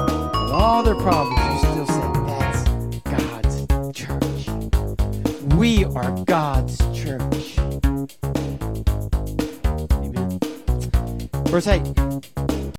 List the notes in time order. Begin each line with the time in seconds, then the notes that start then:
Already playing: D#4 E4 F#4 B4 D#6
0.07 D#2, snare, shaker
0.21 shaker
0.33 A1 C#6, closed hi-hat, shaker
0.47 closed hi-hat, shaker
0.54 C6
0.59 G#1 C#6, kick, closed hi-hat, shaker
0.73 B3 C#4 F#4 A#4, shaker
0.85 kick, closed hi-hat, shaker
0.99 G#1, closed hi-hat, shaker
1.12 B5, snare, shaker
1.25 closed hi-hat, shaker
1.31 A5
1.37 D#2 F#3 C#4 F4 F#4 G#4 A#4 A#5, kick, closed hi-hat, shaker
1.50 closed hi-hat, shaker
1.62 D#3, kick, snare, shaker
1.76 shaker
1.88 D#3 C#4 F4 F#4 G#4, high tom, shaker
2.02 D#2, shaker
2.14 A#1, mid tom, shaker
2.28 mid tom, shaker
2.40 C2 F#3 F4 A#4, floor tom, shaker
2.54 B1, floor tom, shaker
2.66 A#1, kick, closed hi-hat, shaker
2.80 shaker
2.92 closed hi-hat, shaker
3.06 C#2, closed hi-hat, shaker
3.18 snare, shaker
3.32 shaker
3.43 C#2, kick, closed hi-hat
3.57 closed hi-hat, shaker
3.69 C#3, kick, closed hi-hat, shaker
3.83 shaker
3.95 closed hi-hat, shaker
4.09 C#2, closed hi-hat, shaker
4.22 C#2, snare, shaker
4.35 shaker
4.47 A1, closed hi-hat, shaker
4.61 closed hi-hat, shaker
4.73 G#1, kick, closed hi-hat, shaker
4.87 shaker
4.99 G#1, kick, closed hi-hat, shaker
5.13 closed hi-hat, shaker
5.25 snare, shaker
5.39 shaker
5.50 D#2, kick, closed hi-hat
5.64 closed hi-hat, shaker
5.76 C#2, kick, closed hi-hat, shaker
5.90 shaker
6.02 F#2, closed hi-hat, shaker
6.16 closed hi-hat, shaker
6.28 snare, shaker
6.42 shaker
6.53 B1, kick, closed hi-hat, shaker
6.68 closed hi-hat, shaker
6.80 A#1, kick, closed hi-hat, shaker
6.94 shaker
7.06 closed hi-hat, shaker
7.19 C#2, closed hi-hat, shaker
7.32 snare, shaker
7.45 shaker
7.57 C#2, kick, closed hi-hat
7.71 closed hi-hat, shaker
7.83 C#3, kick, closed hi-hat, shaker
7.97 shaker
8.09 closed hi-hat, shaker
8.23 C#2, closed hi-hat, shaker
8.35 C#2, snare, shaker
8.49 shaker
8.61 A1, closed hi-hat, shaker
8.75 closed hi-hat, shaker
8.87 G#1, kick, closed hi-hat, shaker
9.01 shaker
9.13 G#1, kick, closed hi-hat, shaker
9.27 closed hi-hat, shaker
9.39 snare, shaker
9.52 closed hi-hat, shaker
9.64 D#2, kick, closed hi-hat, shaker
9.78 closed hi-hat, shaker
9.90 C#2, kick, closed hi-hat, shaker
10.04 shaker
10.16 F#2, closed hi-hat, shaker
10.30 closed hi-hat, shaker
10.42 snare, shaker
10.56 shaker
10.67 B1, kick, closed hi-hat, shaker
10.81 closed hi-hat, shaker
10.93 A#1, kick, closed hi-hat, shaker
11.07 closed hi-hat, shaker
11.19 closed hi-hat, shaker
11.33 C#2, closed hi-hat, shaker
11.46 snare, shaker
11.59 shaker
11.71 C#2, kick, closed hi-hat
11.85 closed hi-hat, shaker
11.97 C#3, kick, closed hi-hat, shaker
12.10 closed hi-hat, shaker
12.23 closed hi-hat, shaker
12.36 C#2, closed hi-hat, shaker
12.49 C#2, snare, shaker
12.63 shaker